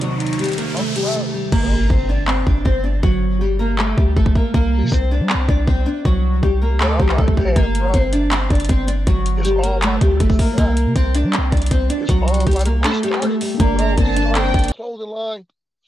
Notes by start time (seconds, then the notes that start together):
Already playing: C3 D#3 A#3 D#4 C5, riser
0.01 F#3 F#4, closed hi-hat
0.20 closed hi-hat
0.27 closed hi-hat
0.33 closed hi-hat
0.39 G3 G4, closed hi-hat
0.44 closed hi-hat
0.45 closed hi-hat
0.49 closed hi-hat
0.52 closed hi-hat
0.53 closed hi-hat
0.58 A#3 A#4, closed hi-hat
0.77 A3 A4, closed hi-hat
0.96 G3 G4, closed hi-hat
1.14 A3 A4
1.34 G3 G4
1.52 G1 A#3 A#4, kick, crash, impact
1.90 G1 C4 C5, kick
2.09 D4 D5
2.28 C4 C5, clap
2.47 G1 D4 D5, kick
2.65 G1 C4 C5, kick
2.84 D4 D5
3.03 G1 F#3 F#4, kick
3.41 G3 G4
3.59 A#3 A#4
3.79 A3 A4, clap
3.97 D2 G3 G4, kick
4.17 G1 A3 A4, kick
4.26 kick
4.35 A#3 A#4, kick
4.54 C2 A#3 A#4, kick
4.83 C3
4.92 C2 C4 C5, kick
5.11 D4 D5
5.20 G3
5.30 C4 C5, clap
5.34 C2
5.49 C2 D4 D5, kick
5.67 C2 C4 C5, kick
5.86 D4 D5
6.05 C2 F#3 F#4, kick
6.43 C2 G3 G4, kick
6.62 A#3 A#4
6.81 D2 A3 A4, clap
7.00 C2 G3 G4, kick
7.09 clap
7.18 C2 A3 A4, kick
7.28 kick
7.37 G3 G4, kick
7.47 A#1
7.56 G1 A#3 A#4, kick, closed hi-hat
7.75 closed hi-hat
7.94 G1 C4 C5, kick, closed hi-hat
8.13 D4 D5, closed hi-hat
8.31 C4 C5, clap, closed hi-hat
8.50 G1 D4 D5, kick, closed hi-hat
8.55 closed hi-hat
8.60 closed hi-hat
8.65 closed hi-hat
8.69 G1 C4 C5, kick, closed hi-hat
8.87 D4 D5, closed hi-hat
9.07 G1 F#3 F#4, kick, closed hi-hat
9.26 closed hi-hat
9.45 G3 G4, closed hi-hat
9.63 A#3 A#4, closed hi-hat
9.82 A3 A4, clap, closed hi-hat
10.01 D2 G3 G4, kick, closed hi-hat
10.20 G1 A3 A4, kick, closed hi-hat
10.30 kick
10.39 A#3 A#4, kick, open hi-hat
10.58 C2 A#3 A#4, kick, closed hi-hat
10.77 closed hi-hat
10.86 C3
10.96 C2 C4 C5, kick, closed hi-hat
11.15 D4 D5, closed hi-hat
11.24 G3
11.33 C4 C5, clap, closed hi-hat
11.38 C2
11.52 C2 D4 D5, kick, closed hi-hat
11.57 closed hi-hat
11.62 closed hi-hat
11.66 closed hi-hat
11.71 C2 C4 C5, kick, closed hi-hat
11.90 D4 D5, closed hi-hat
12.09 C2 F#3 F#4, kick, closed hi-hat
12.28 closed hi-hat
12.34 closed hi-hat
12.40 closed hi-hat
12.47 C2 G3 G4, kick, closed hi-hat
12.51 closed hi-hat
12.53 closed hi-hat
12.56 closed hi-hat
12.59 closed hi-hat
12.61 closed hi-hat
12.65 A#3 A#4, closed hi-hat
12.84 A3 A4, clap, closed hi-hat
13.03 G3 G4, closed hi-hat
13.13 clap
13.22 A3 A4, closed hi-hat
13.41 G3 G4, open hi-hat
13.55 A#3 D4
13.60 G1 D3 A#3 A#4, kick, closed hi-hat
13.64 D5
13.79 A#5, closed hi-hat
13.98 G1 C4 C5 A5, kick, closed hi-hat
14.16 D4 D5, closed hi-hat
14.35 C4 C5 G5, clap, closed hi-hat
14.54 G1 D4 D5, kick, closed hi-hat
14.59 closed hi-hat
14.64 closed hi-hat
14.68 closed hi-hat